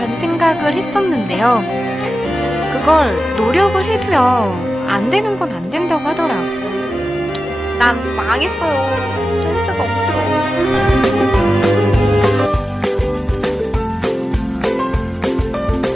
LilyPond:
<<
  \new Staff \with { instrumentName = "Violin" } { \time 6/8 \key c \minor \tempo 4. = 107 g''8 g''8 g''8 g''8 g''8 g''8 | g''8 f''8 g''8 c''8 ees''8 c''8 | d''8 b'8 d''8 ees''8 c''8 ees''8 | c''4. b'4. |
c''2~ c''8 r8 | g''4. ees''4. | f''2. | ees''4. ees''4. |
f''4. f''4. | ees''4. ees''4. | f''4. f''4. | }
  \new Staff \with { instrumentName = "Violin" } { \time 6/8 \key c \minor ees'8. d'16 f'8 ees'8. d'16 c'8 | d'8 ees'8 f'8 g'8. aes'16 bes'8 | f'4 g'8 aes'8. bes'16 c''8 | aes'4. g'4. |
ees'2~ ees'8 r8 | ees''2. | d''4. c''4.~ | c''4. g'4. |
bes'4. d''4. | c''4. ees''4. | d''4. c''4. | }
  \new Staff \with { instrumentName = "Viola" } { \time 6/8 \key c \minor g4. g4. | g2. | d'4. c'4.~ | c'4. b8 d'8 b8 |
c'2~ c'16 r8. | ees'8. f'16 g'4~ g'16 aes'16 g'8 | f'4 g'8 g'4 c'8 | g'8. aes'16 bes'4~ bes'16 c''16 bes'8 |
aes'4 bes'8 bes'4 ees'8 | ees'8. f'16 g'4~ g'16 aes'16 g'8 | f'4 aes'8 aes'4 c'8 | }
  \new Staff \with { instrumentName = "Cello" } { \clef bass \time 6/8 \key c \minor b,4. c4. | b,4. c4. | d,4. ees,4. | f,4. g,4. |
c2~ c8 r8 | c2. | d,4. ees,4. | ees,4. g,4. |
f,4. g,4. | c4. bes,4. | aes,2. | }
>>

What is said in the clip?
하는 생각을 했었는데요. 그걸 노력을 해도요, 안 되는 건안 된다고 하더라고요. 난 망했어. 센스가 없어.